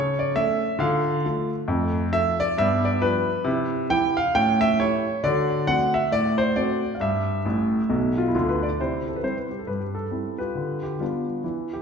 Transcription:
grand piano
Already playing: C#3 C#5
0.19 D5
0.36 A3 C#4 A4 E5
0.79 D3 F4 F5
1.25 A3 F4 A4
1.68 F2 A3
2.13 F3 F4 A4 E5
2.40 D5
2.58 G2 B3 E5
2.85 D5
3.01 F3 D4 G4 B4
3.44 C3 E4
3.90 E3 E4 G4 G5
4.17 F5
4.35 A2 C#4 G5
4.61 E5
4.79 A3 E4 G4 C#5
5.24 D3 F#4 D5
5.67 A3 C4 F#4 F#5
5.94 E5
6.11 A2 D5
6.38 C5
6.56 A3 C4 F#4 D5
6.95 F5
7.00 G2 E5
7.45 A1 A2
7.89 B1 B2
8.18 F4
8.28 E4
8.35 D2 D3 F4
8.49 B4
8.63 D5
8.80 C3 E4 G4 C5
9.08 A4
9.16 B4
9.23 G3 C4 E4 C5
9.37 B4
9.51 G4
9.59 A4
9.67 G2 B4
9.80 G4
9.95 A4
10.11 G3 C4 E4
10.38 F4 G4 B4
10.55 D3
10.83 G4
10.99 G3 B3 D4 F4
11.44 E3
11.73 G4

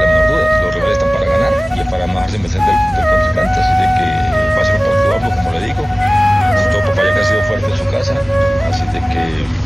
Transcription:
bansuri
Already playing: D#5
0.82 C#5
1.25 C#5
1.59 E5
1.70 F#5
1.77 F#5
1.85 F#5
1.92 F#5
2.00 F#5
2.07 F#5
2.14 F#5
2.59 G#5
2.93 F#5
3.03 D#5
3.35 D#5
3.46 F#5
4.33 D#5
4.79 C#5
5.12 E5
5.21 F#5
5.30 F#5
5.36 F#5
5.44 F#5
5.53 F#5
5.61 F#5
5.68 F#5
5.75 F#5
5.83 F#5
5.88 F#5
5.97 F#5
6.08 G#5
6.41 F#5
6.52 D#5
6.85 C#5
6.96 D#5
7.62 C#5
7.70 C#5
7.77 C#5
7.84 C#5
7.92 C#5
8.00 C#5
8.06 C#5
8.14 C#5
8.27 C#5
8.61 E5
8.71 F#5
8.79 F#5
8.86 F#5
8.94 F#5
9.01 F#5
9.08 F#5
9.15 F#5

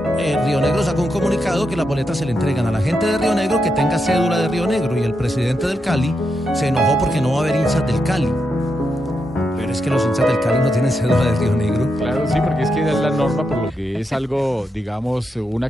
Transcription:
grand piano
Already playing: E2 G#3 C#4 G#4 B4 C#5 D#5
0.05 E3 C#5 E5
0.33 G#3 D#5 F#5
0.61 C#2 B4 D#5
0.92 E3
1.19 B3 G#4 C#5
1.50 E3
1.79 C#3
2.07 E3
2.36 F#2
2.64 C#4
2.92 E4 C#5 E5
3.21 C#4 D#5 F#5
3.50 A3 E5 G#5
3.78 C#4 F#5 A5
4.06 A2 C#5 F#5
4.37 G#4
4.65 A4 C#5 E5
4.96 G#4
5.27 C#4
5.58 G#4
5.89 E2
6.19 G#3
6.46 C#4 C#5 F#5
6.77 G#3 E5 G#5
7.08 E3
7.37 G#3
7.48 C#5 E5
7.63 C#2 B4 D#5
7.93 E3
8.22 B3
8.51 E3
8.80 C#3
9.07 E3
9.35 F#2
9.63 C#4
9.90 E4 A4 C#5
10.20 C#4 B4 D#5
10.50 A3 C#5 E5
10.80 C#4
11.09 E2 B4 D#5
11.39 G#3
11.69 D#4
12.00 G#3 D#5
12.15 E5
12.31 D#3 F#5
12.62 G#3 G#5
12.91 A2 G#4 C#5
13.21 E3 B4
13.51 E4 E5

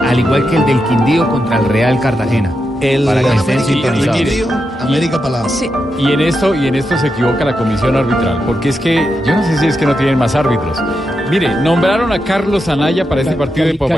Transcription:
upright piano
Already playing: G2 A#3 C4 E4 C5 F5 C6 F6
0.25 G3 E5 E6
0.56 A2 A4 A5
0.84 A#5
0.89 C4 F4 A5
1.01 G5
1.11 A5
1.20 A#2 D5 D6
1.52 D4 G4 A#4 A#5
1.85 C3 G4 G5
2.23 C4 F4
2.56 C3
2.92 C4 E4
3.21 F2 C5 A5 C6
3.55 A3 C4 F4 E5 E6
3.87 F5 C6 F6
4.20 A3 C4 F4
4.46 E2 G6
4.51 G5 E6
4.82 A#3 C4 E5 E6
5.13 D5 D6
5.44 A#3 C4 C5 C6
5.74 F2 D5 D6
6.05 A3 C4 F4 F5 F6
6.34 G5 G6
6.64 A3 C4 F4
6.91 A2 A5 F6 A6
7.21 A3 C4 F4 F5 F6
7.51 E5 E6
7.82 A3 C4 F4 D5 D6
8.10 A#2 F5 D6 F6
8.39 G3 D4 G4
8.96 G3 D4 G4 A#5 A#6
9.28 C2 A5 A6
9.57 G3 C4 G4 G5 G6
9.85 E5 C6 E6
10.15 G3 C4 G4
10.44 D2 D5 A5 D6
10.77 F3 A3 D4 F5 F6
11.08 C2 G6
11.18 A6
11.28 G6
11.35 A6
11.44 G3 C4 E4 G5 G6
11.76 F2 F5 C6 F6
12.13 A3 C4 F4
12.44 A3
12.79 A3 C4 D4 F4
13.13 F2 C4
13.30 F4
13.47 D#4
13.61 F4

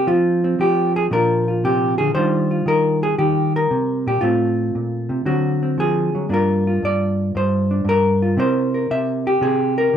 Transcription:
hollow-body jazz guitar
0.07 F3 C4 F4
0.44 C4
0.59 F3 G4
0.96 G#4
1.11 A#2 F3 D4 F4 A#4
1.48 F4
1.64 C3 G4
1.98 D3 G#4
2.14 D#3 G3 D4 F4 C5
2.51 F4
2.66 D#3 A#4
3.03 G#4
3.18 D#3 G4
3.56 A#4
3.71 C3
4.07 A#2 G4
4.21 A2 A3 C4 F4
4.75 A#2
5.09 C3
5.25 D3 F#3 C4 F#4
5.63 C4
5.78 F3 G#4
6.15 F#3
6.29 G2 A#3 D4 F4
6.34 A#4
6.67 F4
6.83 G2 D5
7.35 G2 C5
7.71 D4
7.84 G2
7.89 A#4
8.22 F4
8.37 C3 C4 E4 A#4 C5
8.74 A#4
8.90 C3 E5
9.27 G4
9.41 C3 G#4
9.78 A#4

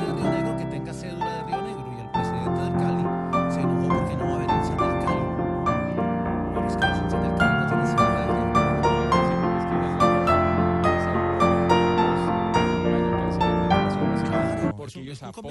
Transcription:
grand piano
Already playing: A#1 E3 F3 G3 A#3 C#4 G4 A4 C#5 G5 A5 C#6
0.08 C#3
0.21 C2 C3 E3 G3 E5
0.26 E4
1.21 A4 A5
1.52 G4 G5
2.14 F1 F2 A4 A5
2.45 C3 F3 F4
2.74 F1 F2
3.04 C3 F3 F4
3.33 F1 F2 D5 D6
3.63 C3 F3 F4
3.90 A0 A1 C5 C6
4.20 C3 F3 F4
4.48 A0 A1 A4 A5
4.79 C3 F3 F4 D5 D6
5.07 A0 A1 C5 C6
5.38 C3 F3 F4
5.66 A#0 A#1 D5 D6
5.97 G3 A#3 F4
6.25 A#0 A#1
6.55 G3 A#3 F4
6.82 A#0 A#1 G5 G6
7.12 G3 A#3 F4
7.40 D1 D2 F5 F6
7.71 F3 A#3 F4
7.98 D1 D2 D5 D6
8.28 F3 A#3 F4
8.55 D1 D2 D5 D6
8.83 F3 A#3 F4 A#4 A#5
9.12 F1 F2 C5 C6
9.42 F3 A3 F4
9.71 F1 F2
10.00 F3 A3 F4 D5 D6
10.27 F1 F2 E5 E6
10.57 F3 A3 F4
10.84 F1 F2 D#5 D#6
11.13 F3 A3 F4
11.40 F1 F2 D5 D6
11.70 F3 A3 F4 A#4 A#5
11.98 F1 F2 A4 A5
12.28 F3 A3 F4
12.54 A#0 A#1 A#4 A#5
12.84 F3 A#3 D4
13.12 A#0 A#1
13.41 F3 A#3 D4 A4 A5
13.70 G1 G2 G4 G5
14.01 E3 A#3 E4
14.32 A0 A1 E4 E5
14.63 E3 A3 C#4

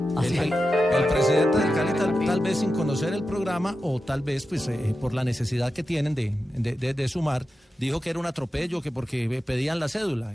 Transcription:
synth keys
Already playing: F3 C4 D#4 G4 A4
0.51 C5 F5
0.72 A4 D#5
0.94 A4 D5
1.15 G4 C5
1.37 D#4 A4
1.56 A2 A3 C#4 G4
1.61 B4
4.56 D3 A3 C4 F#4
4.60 D5
7.14 D3 A3 C4 F#4 D5
7.37 F#5
7.58 F#4 C5 A5
7.80 A#5
8.02 A4 D5
8.23 C5 F#5

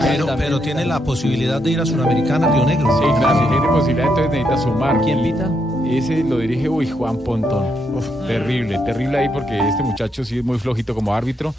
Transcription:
grand piano
0.02 G2 B4 G5
0.45 D3
0.85 B3
1.24 A2
1.64 E3
2.04 C4 B4 G5
2.43 D5 A5
2.47 D2
2.85 A2 D5 B5
3.04 E5 C6
3.24 D3 F5 D6
3.64 E2 D5 B5
4.04 D5 B5
4.10 B2
4.45 B4 G#5
4.49 D3
4.89 A2 C5 A5
5.33 E3
5.73 C4
6.16 E4
6.57 C4
7.01 A4
7.43 C3 G4 D5
7.88 D4
8.31 G3
8.73 D4 F5
9.17 G3 G5
9.60 D4 A5

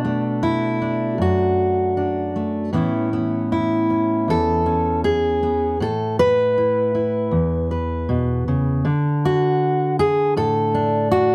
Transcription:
steel-string acoustic guitar
Already playing: B2 D3 D4
0.05 A3
0.43 E4
0.82 D4
1.18 F#2 F#4
1.97 D4
2.36 A3
2.73 A2 E3 B3 C#4 E4
3.13 B3
3.52 E4
3.90 C#4
4.28 E2 A4
4.66 C#4
5.04 G#4
5.43 B3
5.80 A2 A4
6.19 B4
6.58 E4
6.95 E4
7.31 E2
7.71 B4
8.09 B2
8.48 C#3
8.85 D3
9.25 F#4
9.99 G#4
10.37 A2 A4
10.74 D4
11.12 F#4

